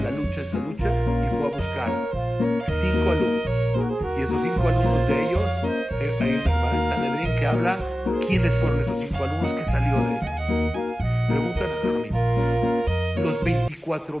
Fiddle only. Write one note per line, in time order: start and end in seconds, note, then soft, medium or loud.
0.04 0.53 C#5 medium
0.79 1.54 A#4 medium
1.53 1.60 F5 medium
1.58 1.85 D#5 loud
1.85 2.13 C#5 medium
2.11 2.45 C5 medium
2.44 2.61 C#5 medium
2.60 2.70 F5 medium
2.69 3.48 D#5 loud
3.46 3.76 C#5 loud
3.74 3.82 C5 medium
3.81 3.90 A#4 medium
3.89 4.01 C5 medium
4.01 4.29 A#4 medium
4.31 4.59 A#4 medium
4.58 5.37 C5 loud
5.36 5.57 F5 loud
5.57 5.66 F5 medium
5.64 5.90 D#5 medium
5.90 6.21 C#5 medium
6.20 6.48 D#5 loud
6.46 7.26 F5 loud
7.25 7.56 D#5 loud
7.55 7.82 C#5 medium
7.81 8.10 C5 medium
8.13 8.35 C5 medium
8.38 8.85 C#5 medium
9.13 9.45 F5 loud
9.44 9.69 F#5 medium
9.68 10.21 G#5 medium
10.22 10.28 F#5 loud
10.27 10.38 G#5 medium
10.37 10.76 F#5 loud
10.74 11.02 G#5 medium
11.00 11.58 F#5 loud
11.56 11.98 D#5 medium
12.11 12.88 A#4 loud
12.87 13.18 D#5 loud
13.17 13.43 C#5 medium
13.42 13.68 C5 medium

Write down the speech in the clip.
la lucha es la lucha y fue a buscar cinco alumnos. Y esos cinco alumnos de ellos, hay, hay una Gemara en Sanedrín que habla quiénes fueron esos cinco alumnos, qué salió de ellos. Preguntan a Jajamín. Los 24